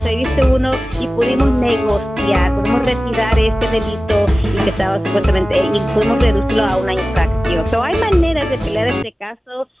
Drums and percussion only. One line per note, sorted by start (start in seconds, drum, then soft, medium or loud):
0.24 closed hi-hat medium
0.42 kick loud
0.42 cross-stick loud
0.42 closed hi-hat medium
0.72 closed hi-hat medium
0.91 closed hi-hat medium
1.22 closed hi-hat medium
1.39 kick medium
1.39 cross-stick loud
1.39 closed hi-hat medium
1.70 closed hi-hat medium
1.88 closed hi-hat medium
2.17 closed hi-hat medium
2.35 kick loud
2.35 cross-stick loud
2.35 closed hi-hat medium
2.65 closed hi-hat medium
2.84 closed hi-hat medium
3.14 closed hi-hat medium
3.31 kick loud
3.31 cross-stick loud
3.31 closed hi-hat medium
3.62 closed hi-hat medium
3.81 closed hi-hat medium
4.10 closed hi-hat medium
4.27 kick loud
4.27 snare medium
4.44 snare medium
4.60 snare loud
4.76 closed hi-hat medium
5.05 closed hi-hat medium
5.23 kick loud
5.23 cross-stick medium
5.23 closed hi-hat medium
5.54 closed hi-hat medium
5.73 closed hi-hat medium
5.88 cross-stick medium
6.02 cross-stick medium
6.02 closed hi-hat medium
6.20 kick loud
6.20 cross-stick loud
6.20 closed hi-hat medium
6.50 closed hi-hat medium
6.68 closed hi-hat medium
6.98 closed hi-hat medium
7.15 kick loud
7.15 cross-stick medium
7.15 closed hi-hat medium
7.46 closed hi-hat medium
7.66 closed hi-hat medium
7.94 closed hi-hat medium
8.12 kick loud
8.12 cross-stick loud
8.12 closed hi-hat medium
8.41 open hi-hat medium
8.61 closed hi-hat medium
8.91 closed hi-hat medium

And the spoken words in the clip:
Sí he visto uno y pudimos negociar, pudimos retirar ese delito y que estaba supuestamente, y pudimos reducirlo a una infracción. So, hay maneras de pelear este caso.